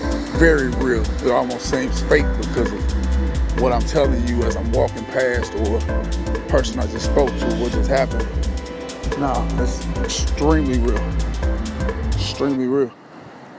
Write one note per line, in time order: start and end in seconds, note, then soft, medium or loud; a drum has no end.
0.00 0.15 A3 medium
0.00 4.00 C4 medium
0.00 0.33 D4 medium
0.00 0.15 D4 medium
0.00 4.00 E4 medium
0.00 0.15 E4 medium
0.00 0.31 A4 medium
0.00 0.15 C5 loud
0.00 kick medium
0.00 maracas soft
0.11 cross-stick soft
0.11 open hi-hat medium
0.11 maracas loud
0.26 closed hi-hat medium
0.26 maracas soft
0.35 1.02 A1 loud
0.35 0.46 G3 medium
0.35 0.46 C4 medium
0.35 2.18 G4 medium
0.35 4.00 B4 medium
0.35 0.46 B4 loud
0.35 kick loud
0.35 cross-stick soft
0.35 maracas medium
0.50 maracas soft
0.58 open hi-hat loud
0.58 maracas medium
0.72 0.79 G3 medium
0.72 0.79 C4 medium
0.72 0.79 B4 medium
0.72 kick medium
0.72 closed hi-hat medium
0.72 maracas soft
0.81 cross-stick loud
0.81 maracas medium
0.96 kick loud
0.96 maracas soft
1.04 1.16 C2 loud
1.04 cross-stick soft
1.04 open hi-hat medium
1.04 maracas medium
1.19 closed hi-hat medium
1.19 maracas soft
1.27 maracas medium
1.42 maracas soft
1.50 open hi-hat loud
1.50 maracas medium
1.65 1.72 A1 medium
1.65 closed hi-hat medium
1.65 maracas soft
1.73 cross-stick loud
1.73 maracas medium
1.87 2.53 A1 medium
1.87 maracas soft
1.96 cross-stick soft
1.96 open hi-hat medium
1.96 maracas medium
2.11 closed hi-hat medium
2.11 maracas soft
2.19 2.30 G3 medium
2.19 2.30 C4 medium
2.19 7.69 A4 medium
2.19 2.30 B4 loud
2.19 kick loud
2.19 cross-stick soft
2.19 maracas medium
2.34 maracas soft
2.43 open hi-hat loud
2.43 maracas medium
2.57 2.63 G3 medium
2.57 2.63 C4 medium
2.57 2.63 B4 medium
2.57 kick medium
2.57 closed hi-hat medium
2.57 maracas soft
2.66 cross-stick loud
2.66 maracas medium
2.80 kick loud
2.80 maracas soft
2.89 3.28 C2 loud
2.89 cross-stick soft
2.89 open hi-hat medium
2.89 maracas medium
3.03 closed hi-hat medium
3.03 maracas soft
3.12 closed hi-hat soft
3.12 maracas soft
3.26 3.33 A1 medium
3.26 maracas soft
3.35 kick loud
3.35 open hi-hat loud
3.35 maracas medium
3.49 4.02 A1 medium
3.49 closed hi-hat medium
3.49 maracas soft
3.58 cross-stick loud
3.58 maracas medium
3.72 kick medium
3.72 maracas soft
3.80 cross-stick soft
3.80 open hi-hat medium
3.80 maracas medium
3.96 closed hi-hat medium
3.96 maracas soft
4.04 4.71 D2 loud
4.04 4.15 G3 medium
4.04 11.39 C4 medium
4.04 4.15 E4 medium
4.04 12.59 E4 medium
4.04 5.87 G4 medium
4.04 4.15 C5 loud
4.04 kick loud
4.04 cross-stick medium
4.04 maracas soft
4.19 maracas soft
4.27 open hi-hat loud
4.27 maracas medium
4.42 4.48 G3 medium
4.42 4.48 E4 medium
4.42 4.48 C5 medium
4.42 kick medium
4.42 closed hi-hat medium
4.42 maracas soft
4.50 cross-stick loud
4.50 maracas medium
4.65 kick loud
4.65 maracas soft
4.73 4.85 G2 loud
4.73 cross-stick soft
4.73 open hi-hat medium
4.73 maracas medium
4.88 closed hi-hat medium
4.88 maracas soft
4.97 maracas medium
5.11 maracas soft
5.19 open hi-hat loud
5.19 maracas medium
5.34 5.41 D2 medium
5.34 closed hi-hat medium
5.34 maracas soft
5.42 cross-stick loud
5.42 maracas soft
5.57 5.86 D2 medium
5.57 maracas soft
5.65 cross-stick soft
5.65 open hi-hat medium
5.65 maracas medium
5.80 closed hi-hat medium
5.80 maracas soft
5.89 6.22 A#1 medium
5.89 6.00 A3 medium
5.89 7.71 D4 medium
5.89 6.00 D4 medium
5.89 6.00 E4 medium
5.89 6.00 C5 loud
5.89 kick loud
5.89 cross-stick medium
5.89 maracas soft
6.04 maracas soft
6.12 open hi-hat loud
6.12 maracas medium
6.26 6.33 A3 medium
6.26 6.33 D4 medium
6.26 6.33 E4 medium
6.26 6.33 C5 medium
6.26 kick medium
6.26 closed hi-hat medium
6.26 maracas soft
6.35 cross-stick loud
6.35 maracas medium
6.49 kick loud
6.49 closed hi-hat soft
6.49 maracas soft
6.58 6.97 D2 loud
6.58 cross-stick medium
6.58 open hi-hat loud
6.58 maracas medium
6.73 closed hi-hat medium
6.73 maracas soft
6.81 closed hi-hat soft
6.81 reverse cymbal medium
6.81 maracas soft
6.96 7.03 A#1 medium
6.96 cross-stick medium
6.96 maracas soft
7.04 7.20 A3 medium
7.04 7.20 D4 medium
7.04 7.20 E4 medium
7.04 7.20 C5 medium
7.04 kick loud
7.04 open hi-hat loud
7.04 maracas loud
7.19 7.71 A#1 medium
7.19 closed hi-hat medium
7.19 maracas soft
7.27 cross-stick loud
7.27 maracas soft
7.42 7.53 A3 medium
7.42 7.53 D4 medium
7.42 7.53 E4 medium
7.42 7.53 C5 loud
7.42 maracas soft
7.50 cross-stick soft
7.50 open hi-hat loud
7.50 maracas medium
7.65 closed hi-hat medium
7.65 maracas soft
7.73 8.40 A1 loud
7.73 7.84 G3 medium
7.73 7.84 C4 medium
7.73 12.59 G4 medium
7.73 9.56 B4 medium
7.73 7.84 B4 loud
7.73 kick loud
7.73 cross-stick medium
7.73 maracas medium
7.88 maracas soft
7.97 open hi-hat loud
7.97 maracas medium
8.11 8.17 G3 medium
8.11 8.17 C4 medium
8.11 8.17 B4 medium
8.11 kick medium
8.11 closed hi-hat medium
8.11 maracas soft
8.20 cross-stick loud
8.20 maracas medium
8.34 kick loud
8.34 maracas soft
8.42 8.55 C2 loud
8.42 cross-stick soft
8.42 open hi-hat loud
8.42 maracas loud
8.57 closed hi-hat medium
8.57 maracas soft
8.66 maracas medium
8.80 maracas soft
8.89 open hi-hat loud
8.89 maracas medium
9.03 9.10 A1 medium
9.03 closed hi-hat medium
9.03 maracas soft
9.12 cross-stick loud
9.12 maracas medium
9.26 9.92 A1 medium
9.26 maracas soft
9.34 cross-stick soft
9.34 open hi-hat loud
9.34 maracas loud
9.50 closed hi-hat medium
9.50 maracas soft
9.58 9.69 G3 medium
9.58 9.69 C4 medium
9.58 9.69 B4 loud
9.58 11.41 C5 medium
9.58 kick loud
9.58 cross-stick medium
9.58 maracas soft
9.73 maracas soft
9.81 open hi-hat loud
9.81 maracas medium
9.95 10.02 G3 medium
9.95 10.02 C4 medium
9.95 10.02 B4 medium
9.95 kick medium
9.95 closed hi-hat medium
9.95 maracas soft
10.04 cross-stick loud
10.04 maracas medium
10.19 kick loud
10.19 maracas soft
10.27 10.66 C2 loud
10.27 cross-stick soft
10.27 open hi-hat medium
10.27 maracas medium
10.42 closed hi-hat medium
10.42 maracas soft
10.50 closed hi-hat soft
10.50 maracas medium
10.65 10.72 A1 medium
10.65 maracas soft
10.73 kick loud
10.73 open hi-hat loud
10.73 maracas loud
10.88 11.40 A1 medium
10.88 closed hi-hat medium
10.88 maracas soft
10.96 cross-stick loud
10.96 maracas medium
11.11 kick medium
11.11 maracas soft
11.19 cross-stick soft
11.19 open hi-hat medium
11.19 maracas medium
11.34 closed hi-hat medium
11.34 maracas soft
11.42 12.09 D2 loud
11.42 11.54 G3 medium
11.42 12.59 C4 medium
11.42 11.54 E4 medium
11.42 12.59 A4 medium
11.42 11.54 C5 loud
11.42 kick loud
11.42 cross-stick medium
11.42 maracas soft
11.57 maracas soft
11.65 open hi-hat loud
11.65 maracas medium
11.80 11.87 G3 medium
11.80 11.87 E4 medium
11.80 11.87 C5 medium
11.80 kick medium
11.80 closed hi-hat medium
11.80 maracas soft
11.89 cross-stick loud
11.89 maracas medium
12.03 kick loud
12.03 maracas soft
12.12 12.24 G2 loud
12.12 cross-stick soft
12.12 open hi-hat medium
12.12 maracas loud
12.26 closed hi-hat medium
12.26 maracas soft
12.34 maracas medium
12.49 maracas soft